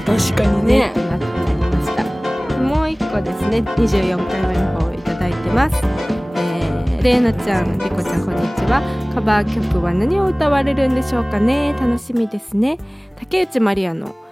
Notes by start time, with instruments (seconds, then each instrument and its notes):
Already playing: tonewheel organ E5 F#5 C6
0.07 fingered electric bass A2, upright piano F#3 A3 C4 E4, hollow-body jazz guitar C4 F#4 A4 E5, high tom, high conga
0.18 fingered electric bass F2, mid tom
0.33 fingered electric bass C2, hollow-body jazz guitar C4 F#4 A4 E5, floor tom
0.44 fingered electric bass D2, upright piano F#3 A3 C4 F4, hollow-body jazz guitar D4 F#4 C5 F5, kick, closed hi-hat, muted conga
0.69 kick, closed hi-hat, muted conga
0.85 muted fingered electric bass stroke, snare
0.95 hollow-body jazz guitar D4 F#4 C5 F5, muted fingered electric bass stroke, snare, closed hi-hat, high conga
1.11 fingered electric bass D2
1.21 upright piano F#3 A3 C4 F4, snare, closed hi-hat, low conga
1.34 fingered electric bass F2, horn section A3 F#4 C5
1.47 fingered electric bass D2, kick, closed hi-hat, muted conga
1.60 horn section A3 F#4 C5, kick
1.72 fingered electric bass D3, upright piano F#3 A3 C4 F4, kick, open hi-hat, muted conga
1.85 horn section A3 F#4 C5, hollow-body jazz guitar D4 F#4 C5 F5, snare
1.97 upright piano F#3 A3 C4 F4, snare, closed hi-hat, high conga
2.04 upright piano F#4
2.13 high conga
2.23 horn section A3 F#4 C5, hollow-body jazz guitar D4 F#4 C5 F5, closed hi-hat
2.49 fingered electric bass D2, hollow-body jazz guitar D4 F#4 C5 F5, closed hi-hat, muted conga
2.75 kick, closed hi-hat, muted conga
2.90 muted fingered electric bass stroke, snare
3.00 hollow-body jazz guitar D4 F#4 C5 F#5, muted fingered electric bass stroke, snare, closed hi-hat, high conga
3.15 fingered electric bass D2
3.26 upright piano F#3 A3 C4 F#4, closed hi-hat
3.40 fingered electric bass F2, horn section A3 F#4 C5
3.52 fingered electric bass D2, closed hi-hat, muted conga
3.66 horn section A3 F#4 C5, hollow-body jazz guitar D4 F#4 C5 F5
3.77 fingered electric bass D3, upright piano F#3 A3 C4 F4, kick, open hi-hat
3.92 upright piano F#3 A3 C4 F4, horn section A3 F#4 C5, hollow-body jazz guitar D4 F#4 C5 F#5, kick, snare
4.02 snare, closed hi-hat, high conga
4.17 upright piano F#3 A3 C4 F4, hollow-body jazz guitar D4 F#4 C5 F5, snare, high conga
4.29 horn section A3 F#4 C5, closed hi-hat
4.42 upright piano F#3 A3 C4 F#4, hollow-body jazz guitar D4 F#4 C5 F5, kick, snare
4.54 fingered electric bass G1, upright piano F3 A3 B3 D4, hollow-body jazz guitar D4 A4 B4 F5, kick, closed hi-hat, muted conga
4.80 kick, closed hi-hat, muted conga
4.95 muted fingered electric bass stroke, snare
5.05 hollow-body jazz guitar D4 A4 B4 F5, muted fingered electric bass stroke, snare, closed hi-hat, high conga
5.21 fingered electric bass G1
5.31 upright piano F3 A3 B3 E4, snare, closed hi-hat, low conga
5.46 fingered electric bass A1, horn section F3 D4 B4
5.58 fingered electric bass G1, kick, closed hi-hat, muted conga
5.72 horn section F3 D4 B4, kick
5.82 fingered electric bass G2, upright piano F3 A3 B3 D4, kick, open hi-hat, muted conga
5.97 horn section F3 D4 B4, hollow-body jazz guitar D4 A4 B4 F5
6.08 upright piano F3 A3 B3 D4, snare, closed hi-hat, high conga
6.25 high conga
6.35 horn section F3 D4 B4, hollow-body jazz guitar D4 A4 B4 F5, closed hi-hat
6.61 fingered electric bass G1, hollow-body jazz guitar D4 A4 B4 F5, closed hi-hat, muted conga
6.87 kick, closed hi-hat, muted conga
7.01 muted fingered electric bass stroke, kick, snare
7.12 hollow-body jazz guitar D4 A4 B4 G5, muted fingered electric bass stroke, snare, closed hi-hat, high conga
7.27 fingered electric bass G1
7.38 upright piano F3 A3 B3 E4, snare, closed hi-hat
7.54 fingered electric bass A1, horn section F3 D4 B4
7.65 fingered electric bass G1, muted conga
7.79 horn section F3 D4 B4
7.90 fingered electric bass G2, upright piano F3 A3 B3 D4, muted conga
8.04 upright piano F3 A3 B3 F4, horn section F3 D4 B4, hollow-body jazz guitar D4 A4 B4 G5
8.16 fingered electric bass G2, high conga
8.30 fingered electric bass D2, upright piano F3 A3 B3 D4, hollow-body jazz guitar D4 A4 B4 F5, high conga
8.41 horn section F#3 F4 B4, snare
8.57 fingered electric bass C2, upright piano F3 A3 B3 E4, hollow-body jazz guitar D4 A4 B4 F5, snare
8.66 fingered electric bass D2, upright piano F#3 A3 C4 F4, horn section A3 F#4 C5, hollow-body jazz guitar D4 F#4, kick, crash, muted conga
8.72 hollow-body jazz guitar C5 F5
9.46 snare
9.61 snare
9.71 kick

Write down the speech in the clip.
確かにね。ねってななりました。でもう一個ですね。24回目の方いただいてます。えー、れいなちゃん、りこちゃんこんにちは。カバー曲は何を歌われるんでしょうかね。楽しみですね。竹内まりやの、